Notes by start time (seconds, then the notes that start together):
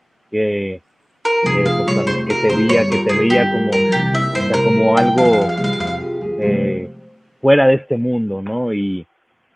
1.25 A#4
1.43 F1 F3 G#4
1.62 F4 G4 G#4 F5
1.84 C2 F4 G4 G#4 C#5
2.06 F1 C3 C5
2.27 F4 G4 G#4 A#4
2.47 F1 F4 G4 G#4 C5
2.68 G1 G3 C#5
2.89 F4 G4 A#4
3.08 C#2 F4 G4 G#4 A#4
3.30 G1 G3 G4
3.51 F4 G4 A#4
3.71 G2 F4 G4 A#4
3.92 C2 C3 G4
4.13 A#3 C4 E4 E5
4.32 G2 A#3 C4 E4 C5
4.52 C2 G3 A#4
4.74 A#3 C4 E4
4.95 C2 A#3 C4 E4 G5
5.14 F2 F3 F5
5.25 F5
5.33 F4 G4 G#4 F5
5.41 F5
5.49 F5
5.56 C2 F4 G4 G#4 F5
5.64 F5
5.73 F5
5.77 F2 C3 F5
5.87 F5
6.00 F4 G4 G#4
6.21 F2 F4 G4 G#4
6.42 F1 F2 C3 G#3 G4 C5 F5